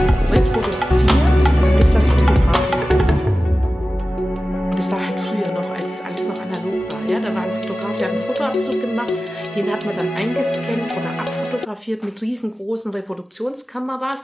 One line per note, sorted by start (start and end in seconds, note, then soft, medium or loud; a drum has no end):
0.00 0.35 D1 medium
0.00 0.36 E3 medium
0.00 4.43 B3 medium
0.00 0.10 F#4 medium
0.00 1.00 G#4 medium
0.00 1.52 E5 medium
0.09 kick medium
0.09 low woodblock soft
0.27 shaker soft
0.36 0.44 B1 loud
0.36 3.27 B2 medium
0.36 0.53 F#4 medium
0.36 kick loud
0.36 closed hi-hat medium
0.45 shaker medium
0.54 3.27 D5 medium
0.54 low woodblock soft
0.61 4.05 F#4 medium
0.61 clap soft
0.61 closed hi-hat soft
0.72 closed hi-hat medium
0.82 low woodblock medium
0.91 1.07 B1 medium
0.91 1.25 F#4 medium
1.09 2.35 C#2 loud
1.09 clap loud
1.09 closed hi-hat medium
1.27 1.61 F#4 medium
1.27 closed hi-hat soft
1.45 closed hi-hat medium
1.45 low woodblock medium
1.55 shaker soft
1.63 1.74 C#5 medium
1.81 kick loud
1.81 closed hi-hat medium
1.91 shaker medium
2.00 closed hi-hat soft
2.10 clap soft
2.18 2.35 B4 medium
2.18 closed hi-hat medium
2.28 low woodblock medium
2.36 2.53 B1 loud
2.36 kick loud
2.36 closed hi-hat soft
2.54 2.65 C#5 medium
2.54 cross-stick medium
2.54 clap loud
2.54 closed hi-hat medium
2.64 cross-stick medium
2.64 shaker medium
2.73 closed hi-hat soft
2.73 low woodblock medium
2.82 cross-stick medium
2.90 3.10 C#2 medium
2.90 3.08 F#4 loud
2.90 cross-stick medium
2.90 closed hi-hat medium
2.99 kick medium
2.99 cross-stick medium
2.99 low woodblock soft
2.99 shaker soft
3.03 shaker soft
3.06 3.17 D2 medium
3.06 3.19 E4 medium
3.06 cross-stick medium
3.06 closed hi-hat soft
3.06 shaker soft
3.18 shaker soft
3.26 6.18 F#3 medium
3.26 3.44 F#4 medium
3.26 cross-stick medium
3.26 closed hi-hat medium
3.26 sub drop medium
3.32 7.34 C#4 medium
3.32 7.34 A4 medium
3.45 closed hi-hat soft
3.57 6.67 F#5 medium
3.63 closed hi-hat medium
3.81 4.16 F#4 medium
4.00 closed hi-hat medium
4.18 4.52 F#4 medium
4.18 closed hi-hat soft
4.36 closed hi-hat medium
4.54 4.65 C#5 medium
4.72 closed hi-hat medium
4.91 closed hi-hat soft
5.09 5.26 B4 medium
5.09 closed hi-hat medium
5.45 5.55 C#5 medium
5.45 closed hi-hat medium
5.63 closed hi-hat soft
5.81 5.92 F#4 medium
5.81 closed hi-hat medium
6.17 9.09 A2 medium
6.17 6.35 F#4 medium
6.17 closed hi-hat medium
6.27 9.09 A3 medium
6.36 closed hi-hat soft
6.53 10.06 C#5 medium
6.53 closed hi-hat medium
6.66 11.65 E5 medium
6.72 7.07 F#4 medium
6.90 closed hi-hat medium
7.09 7.43 F#4 medium
7.09 closed hi-hat soft
7.45 7.55 C#5 medium
7.63 closed hi-hat medium
7.81 closed hi-hat soft
8.00 8.17 B4 medium
8.00 closed hi-hat medium
8.36 8.46 C#5 medium
8.36 closed hi-hat medium
8.54 8.71 F#4 medium
8.54 closed hi-hat soft
8.72 8.89 F#4 medium
8.72 closed hi-hat medium
9.08 11.65 E3 medium
9.08 9.26 F#4 medium
9.08 closed hi-hat medium
9.23 11.65 B3 medium
9.23 closed hi-hat soft
9.33 11.65 G#4 medium
9.45 closed hi-hat medium
9.63 9.98 F#4 medium
9.81 closed hi-hat medium
9.99 10.34 F#4 medium
9.99 closed hi-hat soft
10.18 closed hi-hat medium
10.36 10.46 C#5 medium
10.54 closed hi-hat medium
10.72 closed hi-hat soft
10.90 11.25 F#5 medium
10.90 closed hi-hat medium
11.27 11.37 C#5 medium
11.27 closed hi-hat medium
11.45 closed hi-hat soft